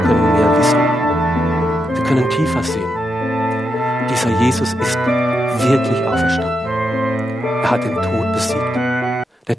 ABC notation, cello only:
X:1
M:7/8
L:1/8
Q:1/4=114
K:Ador
V:1 name="Cello" clef=bass
E,,2 B,,2 E,,3 | A,,2 E,, z A,,3 | B,,2 F,, z B,,3 | A,,2 E,, z A,,3 |
B,,2 F,, z B,,3 |]